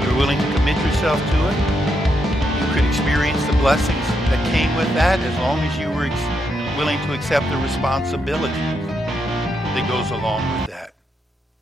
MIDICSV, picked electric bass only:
0, 0, Header, 1, 2, 480
1, 0, Start_track
1, 0, Tempo, 370142
1, 1222, Time_signature, 4, 2, 24, 8
1, 13825, End_track
2, 0, Start_track
2, 0, Title_t, "Picked electric bass"
2, 0, Program_c, 0, 34
2, 16, Note_on_c, 0, 31, 98
2, 232, Note_off_c, 0, 31, 0
2, 260, Note_on_c, 0, 31, 98
2, 474, Note_off_c, 0, 31, 0
2, 506, Note_on_c, 0, 43, 97
2, 717, Note_off_c, 0, 43, 0
2, 737, Note_on_c, 0, 31, 91
2, 952, Note_off_c, 0, 31, 0
2, 980, Note_on_c, 0, 38, 90
2, 1193, Note_off_c, 0, 38, 0
2, 1220, Note_on_c, 0, 31, 94
2, 1432, Note_off_c, 0, 31, 0
2, 1464, Note_on_c, 0, 31, 94
2, 1675, Note_off_c, 0, 31, 0
2, 1707, Note_on_c, 0, 31, 94
2, 1916, Note_off_c, 0, 31, 0
2, 1944, Note_on_c, 0, 31, 99
2, 2154, Note_off_c, 0, 31, 0
2, 2183, Note_on_c, 0, 31, 99
2, 2393, Note_off_c, 0, 31, 0
2, 2433, Note_on_c, 0, 43, 94
2, 2638, Note_off_c, 0, 43, 0
2, 2665, Note_on_c, 0, 31, 101
2, 2874, Note_off_c, 0, 31, 0
2, 2904, Note_on_c, 0, 38, 101
2, 3113, Note_off_c, 0, 38, 0
2, 3143, Note_on_c, 0, 38, 91
2, 3352, Note_off_c, 0, 38, 0
2, 3385, Note_on_c, 0, 38, 100
2, 3593, Note_off_c, 0, 38, 0
2, 3616, Note_on_c, 0, 38, 93
2, 3828, Note_off_c, 0, 38, 0
2, 3854, Note_on_c, 0, 38, 94
2, 4066, Note_off_c, 0, 38, 0
2, 4094, Note_on_c, 0, 38, 104
2, 4306, Note_off_c, 0, 38, 0
2, 4321, Note_on_c, 0, 50, 100
2, 4538, Note_off_c, 0, 50, 0
2, 4570, Note_on_c, 0, 38, 97
2, 4783, Note_off_c, 0, 38, 0
2, 4805, Note_on_c, 0, 45, 96
2, 5020, Note_off_c, 0, 45, 0
2, 5048, Note_on_c, 0, 34, 95
2, 5262, Note_off_c, 0, 34, 0
2, 5303, Note_on_c, 0, 34, 96
2, 5510, Note_off_c, 0, 34, 0
2, 5531, Note_on_c, 0, 34, 95
2, 5743, Note_off_c, 0, 34, 0
2, 5781, Note_on_c, 0, 34, 103
2, 5989, Note_off_c, 0, 34, 0
2, 6012, Note_on_c, 0, 34, 96
2, 6223, Note_off_c, 0, 34, 0
2, 6270, Note_on_c, 0, 46, 91
2, 6474, Note_off_c, 0, 46, 0
2, 6489, Note_on_c, 0, 34, 96
2, 6702, Note_off_c, 0, 34, 0
2, 6741, Note_on_c, 0, 41, 90
2, 6949, Note_off_c, 0, 41, 0
2, 6977, Note_on_c, 0, 39, 86
2, 7178, Note_off_c, 0, 39, 0
2, 7228, Note_on_c, 0, 39, 91
2, 7424, Note_off_c, 0, 39, 0
2, 7460, Note_on_c, 0, 43, 83
2, 7660, Note_off_c, 0, 43, 0
2, 7701, Note_on_c, 0, 39, 86
2, 7900, Note_off_c, 0, 39, 0
2, 7945, Note_on_c, 0, 34, 91
2, 8143, Note_off_c, 0, 34, 0
2, 8184, Note_on_c, 0, 34, 89
2, 8383, Note_off_c, 0, 34, 0
2, 8422, Note_on_c, 0, 46, 90
2, 8622, Note_off_c, 0, 46, 0
2, 8656, Note_on_c, 0, 31, 85
2, 8859, Note_off_c, 0, 31, 0
2, 8896, Note_on_c, 0, 31, 92
2, 9099, Note_off_c, 0, 31, 0
2, 9139, Note_on_c, 0, 31, 90
2, 9341, Note_off_c, 0, 31, 0
2, 9378, Note_on_c, 0, 28, 88
2, 9580, Note_off_c, 0, 28, 0
2, 9610, Note_on_c, 0, 29, 92
2, 9816, Note_off_c, 0, 29, 0
2, 9851, Note_on_c, 0, 36, 91
2, 10057, Note_off_c, 0, 36, 0
2, 10100, Note_on_c, 0, 29, 93
2, 10302, Note_off_c, 0, 29, 0
2, 10348, Note_on_c, 0, 41, 93
2, 10548, Note_off_c, 0, 41, 0
2, 10588, Note_on_c, 0, 36, 89
2, 10788, Note_off_c, 0, 36, 0
2, 10829, Note_on_c, 0, 39, 89
2, 11029, Note_off_c, 0, 39, 0
2, 11068, Note_on_c, 0, 39, 91
2, 11269, Note_off_c, 0, 39, 0
2, 11315, Note_on_c, 0, 43, 90
2, 11513, Note_off_c, 0, 43, 0
2, 11557, Note_on_c, 0, 33, 89
2, 11754, Note_off_c, 0, 33, 0
2, 11788, Note_on_c, 0, 34, 90
2, 11989, Note_off_c, 0, 34, 0
2, 12031, Note_on_c, 0, 34, 91
2, 12232, Note_off_c, 0, 34, 0
2, 12270, Note_on_c, 0, 33, 92
2, 12471, Note_off_c, 0, 33, 0
2, 12519, Note_on_c, 0, 31, 80
2, 12717, Note_off_c, 0, 31, 0
2, 12759, Note_on_c, 0, 31, 89
2, 12957, Note_off_c, 0, 31, 0
2, 12994, Note_on_c, 0, 31, 85
2, 13194, Note_off_c, 0, 31, 0
2, 13234, Note_on_c, 0, 28, 87
2, 13474, Note_off_c, 0, 28, 0
2, 13474, Note_on_c, 0, 29, 85
2, 13675, Note_off_c, 0, 29, 0
2, 13712, Note_on_c, 0, 36, 84
2, 13825, Note_off_c, 0, 36, 0
2, 13825, End_track
0, 0, End_of_file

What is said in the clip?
you are willing to commit yourself to it, you could experience the blessings that came with that as long as you were ex- willing to accept the responsibilities that goes along with that.